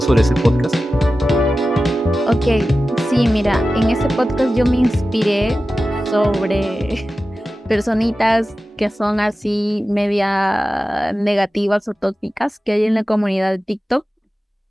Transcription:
Already playing: synth keys C#4 D4 F#4 A4 B4
0.08 fingered electric bass C#2, closed hi-hat
0.17 fingered electric bass B1, kick, closed hi-hat, tambourine
0.36 snare
0.45 fingered electric bass B2, kick, closed hi-hat
0.64 closed hi-hat
0.73 snare, closed hi-hat, tambourine
0.92 fingered electric bass B1, analog polysynth A4 B4 D5
1.01 fingered electric bass B1, kick, closed hi-hat, tambourine
1.20 fingered electric bass C2, analog polysynth A4 B4 D5, closed hi-hat
1.29 fingered electric bass C#2, synth keys B3 D4 F4 G#4, analog polysynth F4 B4 D5, kick, closed hi-hat, tambourine
1.57 synth keys B3 D4 F4 G#4, analog polysynth F4 B4 D5, closed hi-hat, tambourine
1.76 fingered electric bass C#2, synth keys B3 D4 F4 G#4, kick, closed hi-hat
1.85 muted fingered electric bass stroke, snare, closed hi-hat, tambourine
2.04 fingered electric bass F2, analog polysynth F4 B4 D5
2.13 open hi-hat, tambourine
2.32 fingered electric bass C#2, kick, closed hi-hat
2.41 fingered electric bass C#2, closed hi-hat, tambourine
2.60 snare
2.69 fingered electric bass C#3, kick, closed hi-hat
2.88 analog polysynth F4 B4 D5, closed hi-hat
2.97 analog polysynth F4 B4 D5, snare, closed hi-hat, tambourine
3.16 fingered electric bass C#3
3.26 kick, snare, open hi-hat, tambourine
3.44 fingered electric bass F1, analog polysynth F4 B4 D5, closed hi-hat
3.53 fingered electric bass F#1, synth keys A3 C#4 E4 G#4, analog polysynth F#4 A4 E5, kick, closed hi-hat, tambourine
3.81 synth keys A3 C#4 E4 G#4, analog polysynth F#4 A4 E5, kick, closed hi-hat, tambourine
3.99 fingered electric bass A1, synth keys A3 C#4 E4 A4, closed hi-hat
4.10 snare, closed hi-hat, tambourine
4.28 fingered electric bass F#1, analog polysynth F#4 A4 E5
4.38 open hi-hat, tambourine
4.57 fingered electric bass A1, closed hi-hat
4.66 fingered electric bass F#1, kick, closed hi-hat, tambourine
4.85 snare
4.94 fingered electric bass F#2, kick, closed hi-hat
5.12 closed hi-hat
5.22 snare, closed hi-hat, tambourine
5.40 fingered electric bass F#1, analog polysynth F#4 A4 E5
5.50 fingered electric bass E1, kick, closed hi-hat, tambourine
5.68 fingered electric bass F1, analog polysynth F#4 A4 E5, closed hi-hat
5.77 fingered electric bass F#1, synth keys A3 C#4 E4 G#4, analog polysynth F#4 A4 E5, kick, closed hi-hat, tambourine
6.06 synth keys A3 C#4 E4 G#4, analog polysynth F#4 A4 E5, closed hi-hat, tambourine
6.24 fingered electric bass A1, synth keys A3 C#4 E4 G#4, kick, closed hi-hat
6.34 snare, closed hi-hat, tambourine
6.53 fingered electric bass C#2, analog polysynth F#4 A4 E5
6.62 open hi-hat, tambourine
6.81 fingered electric bass B1, kick, closed hi-hat
6.90 fingered electric bass C#2, closed hi-hat, tambourine
7.09 snare
7.18 fingered electric bass F#2, kick, closed hi-hat
7.36 analog polysynth F#4 A4 E5, closed hi-hat
7.46 snare, closed hi-hat, tambourine
7.64 fingered electric bass F#2, analog polysynth F#4 A4 E5
7.74 kick, closed hi-hat, tambourine
7.92 fingered electric bass A#1, analog polysynth F#4 A4 E5, closed hi-hat
8.01 fingered electric bass B1, synth keys A3 C#4 D4 F#4, analog polysynth A4 B4 D5, kick, closed hi-hat, tambourine
8.29 synth keys A3 C#4 D4 F#4, analog polysynth A4 B4 D5, kick, closed hi-hat, tambourine
8.48 fingered electric bass C#2, synth keys A3 C#4 D4 F#4, closed hi-hat
8.58 snare, closed hi-hat, tambourine
8.77 fingered electric bass B1, analog polysynth A4 B4 D5
8.86 open hi-hat, tambourine
9.05 fingered electric bass C#2, closed hi-hat
9.14 fingered electric bass B1, kick, closed hi-hat, tambourine
9.33 snare
9.42 fingered electric bass B2, kick, closed hi-hat
9.61 closed hi-hat
9.70 snare, closed hi-hat, tambourine
9.89 fingered electric bass D2, analog polysynth A4 B4 D5
9.98 fingered electric bass D2, kick, closed hi-hat, tambourine
10.17 fingered electric bass D#2, analog polysynth A4 B4 D5, closed hi-hat
10.26 fingered electric bass E2, synth keys G#3 B3 D4 F#4, analog polysynth G#4 D5 E5, kick, closed hi-hat, tambourine
10.54 synth keys G#3 B3 D4 F#4, analog polysynth G#4 D5 E5, closed hi-hat, tambourine
10.73 fingered electric bass F#2, synth keys G#3 B3 D4 F#4, kick, closed hi-hat
10.83 muted fingered electric bass stroke, snare, closed hi-hat, tambourine
11.01 fingered electric bass G#2, analog polysynth G#4 D5 E5
11.11 open hi-hat, tambourine
11.29 fingered electric bass E2, kick, closed hi-hat
11.39 fingered electric bass E3, closed hi-hat, tambourine
11.58 fingered electric bass E2, snare
11.67 synth keys B5, kick, closed hi-hat
11.85 fingered electric bass E2, analog polysynth G#4 D5 E5, closed hi-hat
11.95 fingered electric bass E3, synth keys G#5, closed hi-hat, high tom
12.13 fingered electric bass E2, analog polysynth G#4 D5 E5
12.23 synth keys E5, mid tom, open hi-hat
12.41 fingered electric bass D#2, analog polysynth G#4 D5 E5, closed hi-hat, floor tom

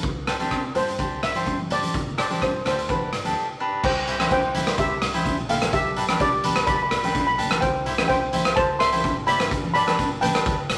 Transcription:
0.03 fingered electric bass C2, kick, closed hi-hat
0.27 cavaquinho D4 G4 C5, cross-stick, closed hi-hat
0.39 fingered electric bass C3, cavaquinho D4 G4 C5, closed hi-hat, high conga
0.51 kick, cross-stick, closed hi-hat
0.75 fingered electric bass G2, cavaquinho D4 G4 C5, steel pan C5, closed hi-hat, low conga
0.88 closed hi-hat
0.99 cavaquinho D4 G4 C5, kick, closed hi-hat, high conga
1.11 fingered electric bass C2
1.23 steel pan E5, cross-stick, closed hi-hat
1.35 fingered electric bass G2, cavaquinho D4 G4 C5, closed hi-hat, high conga
1.46 kick, closed hi-hat
1.59 high conga
1.70 cavaquinho D4 G4 C5, steel pan D5, closed hi-hat, low conga
1.83 closed hi-hat, high conga
1.94 fingered electric bass G1, kick, closed hi-hat
2.07 low conga
2.18 cavaquinho D4 G4 C5, steel pan D5, cross-stick, closed hi-hat
2.29 fingered electric bass G2, cavaquinho D4 G4 C5, closed hi-hat, high conga
2.42 steel pan C5, kick, cross-stick, closed hi-hat
2.65 fingered electric bass D2, cavaquinho D4 G4 C5, steel pan C5, cross-stick, closed hi-hat, low conga
2.79 closed hi-hat
2.89 fingered electric bass G1, cavaquinho D4 G4 B4, steel pan B4, kick, closed hi-hat, high conga
3.01 fingered electric bass G1
3.13 cross-stick, closed hi-hat
3.25 fingered electric bass D2, cavaquinho D4 G4 A4, closed hi-hat, high conga
3.60 cavaquinho D4 G4 B4
3.83 fingered electric bass C2, steel pan C5 G5, kick, crash
4.08 cavaquinho E4 G4 C5, closed hi-hat
4.20 cavaquinho E4 G4 C5, cross-stick, closed hi-hat, high conga
4.31 fingered electric bass C2, steel pan C5 G5, kick, closed hi-hat
4.55 cavaquinho E4 G4 C5, closed hi-hat, high conga, low conga
4.67 fingered electric bass C2, cross-stick, closed hi-hat
4.78 steel pan G4 E5, kick, closed hi-hat
5.01 fingered electric bass C2, cross-stick, closed hi-hat
5.14 cavaquinho E4 G4 C5, closed hi-hat, high conga
5.26 kick, closed hi-hat
5.37 fingered electric bass A#1
5.49 cavaquinho E4 G4 A4, steel pan A4 F5, closed hi-hat, low conga
5.62 cross-stick, closed hi-hat, high conga
5.73 fingered electric bass B1, steel pan G4 E5, kick, closed hi-hat
5.96 cavaquinho D4 G4 B4, closed hi-hat
6.09 cavaquinho D4 G4 B4, cross-stick, closed hi-hat, high conga
6.20 fingered electric bass B1, steel pan G4 D5, kick, closed hi-hat
6.44 cavaquinho D4 G4 B4, closed hi-hat, high conga, low conga
6.56 fingered electric bass B1, cross-stick, closed hi-hat
6.67 steel pan D5 B5, kick, closed hi-hat
6.76 steel pan B5
6.83 steel pan B5
6.89 fingered electric bass B1, steel pan B5, cross-stick, closed hi-hat
6.97 steel pan B5
7.04 cavaquinho D4 G4 B4, steel pan B5, closed hi-hat, high conga
7.13 steel pan B5, kick, closed hi-hat
7.20 steel pan B5
7.27 fingered electric bass B1, steel pan B5
7.38 cavaquinho D4 G4 B4, closed hi-hat, low conga
7.51 cross-stick, closed hi-hat, high conga
7.61 fingered electric bass C2, steel pan C5 G5, kick, closed hi-hat
7.86 cavaquinho E4 G4 C5, closed hi-hat
7.98 cavaquinho E4 G4 C5, cross-stick, closed hi-hat, high conga
8.08 fingered electric bass C2, steel pan C5 G5, kick, closed hi-hat
8.33 cavaquinho E4 G4 C5, closed hi-hat, high conga, low conga
8.45 fingered electric bass C2, cross-stick, closed hi-hat
8.56 steel pan C5 A5, kick, closed hi-hat
8.79 fingered electric bass C2, steel pan E5 C6, cross-stick, closed hi-hat
8.92 cavaquinho E4 G4 C5, closed hi-hat, high conga
9.04 kick, closed hi-hat
9.16 fingered electric bass G#1
9.27 cavaquinho E4 G4 C5, steel pan D5 B5, closed hi-hat, low conga
9.40 cross-stick, closed hi-hat, high conga
9.51 fingered electric bass G1, kick, closed hi-hat
9.64 high conga
9.74 cavaquinho D4 G4 B4, steel pan D5 B5, closed hi-hat
9.87 cavaquinho D4 G4 B4, cross-stick, closed hi-hat, high conga
9.99 fingered electric bass G1, kick, closed hi-hat
10.21 cavaquinho D4 G4 B4, steel pan B4 G5, closed hi-hat, high conga, low conga
10.34 fingered electric bass G1, cross-stick, closed hi-hat
10.46 kick, closed hi-hat
10.69 fingered electric bass G1, cross-stick, closed hi-hat

